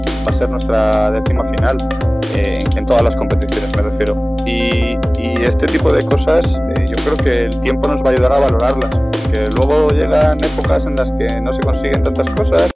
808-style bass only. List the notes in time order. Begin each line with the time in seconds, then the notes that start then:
Already playing: A1
0.28 A1
1.26 A1
1.36 A1
1.58 A1
2.01 A2
2.34 A1
2.66 A1
2.99 A1
3.30 A1
3.52 G1
3.63 A1
3.74 A1
4.71 E2
4.82 A1
5.03 E2
5.36 C2
5.46 E2
5.68 C2
5.79 A2
6.11 A1
6.44 A1
6.66 E2
6.76 A1
7.19 A1
8.17 A1
8.27 A1
8.49 A1
8.92 A2
9.25 A1
9.56 A1
9.89 A1
10.21 A1
10.43 G1
10.54 A1
10.64 A1
11.62 E2
11.72 A1
11.94 E2
12.27 C2
12.37 E2
12.59 C2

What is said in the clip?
va a ser nuestra décima final. Eh, en, todas las competiciones me refiero. Y, y este tipo de cosas eh, yo creo que el tiempo nos va a ayudar a valorarlas, porque luego llegan épocas en las que no se consiguen tantas cosas,